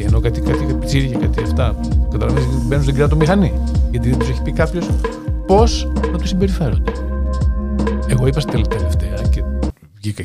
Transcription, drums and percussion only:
0.01 shaker
0.08 kick, shaker
0.46 low bongo, shaker
0.54 cross-stick, shaker
0.69 shaker
0.93 kick
1.00 shaker
1.15 low bongo
1.23 kick, low bongo
1.38 cross-stick, shaker
1.45 shaker
1.61 kick
1.84 shaker
1.91 kick, shaker
2.29 low bongo, shaker
2.37 cross-stick, shaker
2.52 shaker
2.76 kick
2.83 shaker
3.06 kick
3.21 cross-stick, low bongo
3.29 shaker
3.67 shaker
3.75 kick, shaker
4.13 low bongo, shaker
4.21 cross-stick, shaker
4.36 shaker
4.59 kick
4.66 shaker
4.82 low bongo
4.89 kick, low bongo
5.04 cross-stick, shaker
5.12 shaker
5.28 kick
5.50 shaker
5.58 kick, shaker
5.96 low bongo, shaker
6.04 cross-stick, shaker
6.19 shaker
6.42 kick
6.49 shaker
6.73 kick
6.88 cross-stick, low bongo
6.95 shaker
7.33 shaker
7.41 kick, shaker
7.79 low bongo, shaker
7.87 cross-stick, shaker
8.03 shaker
8.25 kick
8.33 shaker
8.48 low bongo
8.56 kick, low bongo
8.71 cross-stick, shaker
8.79 shaker
8.94 kick
9.17 shaker
9.24 kick, shaker
9.63 low bongo, shaker

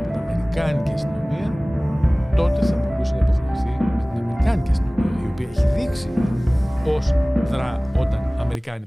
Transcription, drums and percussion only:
0.13 snare
0.28 high tom
0.43 high tom
0.58 high tom
0.72 mid tom
0.87 mid tom
1.01 mid tom
1.15 mid tom
1.30 mid tom
1.45 mid tom
1.59 floor tom
1.74 floor tom
1.88 floor tom
2.03 kick, crash
2.33 kick, closed hi-hat
2.62 snare, closed hi-hat
2.92 closed hi-hat
3.07 closed hi-hat
3.21 kick, closed hi-hat
3.51 closed hi-hat
3.66 closed hi-hat
3.80 snare, closed hi-hat
3.95 closed hi-hat
4.10 closed hi-hat
4.39 kick, closed hi-hat
4.54 closed hi-hat
4.69 kick, closed hi-hat
4.84 closed hi-hat
4.98 snare, closed hi-hat
5.13 closed hi-hat
5.28 closed hi-hat
5.58 kick, closed hi-hat
5.72 closed hi-hat
5.87 closed hi-hat
6.17 snare, closed hi-hat
6.46 kick, snare, closed hi-hat
6.61 closed hi-hat
6.76 crash
7.06 kick, closed hi-hat
7.36 snare, closed hi-hat
7.66 closed hi-hat
7.81 closed hi-hat
7.95 kick, closed hi-hat
8.25 closed hi-hat
8.40 closed hi-hat

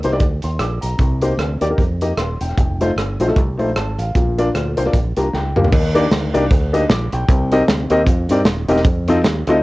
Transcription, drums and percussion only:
0.03 closed hi-hat
0.11 cross-stick
0.20 kick, closed hi-hat
0.42 closed hi-hat
0.59 cross-stick, closed hi-hat
0.82 closed hi-hat
0.99 kick, closed hi-hat
1.22 closed hi-hat
1.39 cross-stick, closed hi-hat
1.61 closed hi-hat
1.78 kick, closed hi-hat
2.01 closed hi-hat
2.17 cross-stick, closed hi-hat
2.41 closed hi-hat
2.49 cross-stick
2.58 kick, closed hi-hat
2.81 closed hi-hat
2.98 cross-stick, closed hi-hat
3.20 closed hi-hat
3.28 cross-stick
3.36 kick, closed hi-hat
3.59 closed hi-hat
3.76 cross-stick, closed hi-hat
3.99 closed hi-hat
4.15 kick, closed hi-hat
4.38 closed hi-hat
4.55 cross-stick, closed hi-hat
4.77 closed hi-hat
4.86 cross-stick
4.93 kick, closed hi-hat
5.17 closed hi-hat
5.33 snare
5.56 mid tom
5.64 floor tom
5.72 kick, crash
5.95 closed hi-hat
6.11 snare, closed hi-hat
6.34 closed hi-hat
6.51 kick, closed hi-hat
6.74 closed hi-hat
6.90 snare, closed hi-hat
7.13 closed hi-hat
7.29 kick, closed hi-hat
7.52 closed hi-hat
7.68 snare, closed hi-hat
7.90 closed hi-hat
8.07 kick, closed hi-hat
8.29 closed hi-hat
8.45 snare, closed hi-hat
8.69 closed hi-hat
8.76 snare
8.85 kick, closed hi-hat
9.08 closed hi-hat
9.24 snare, closed hi-hat
9.47 closed hi-hat

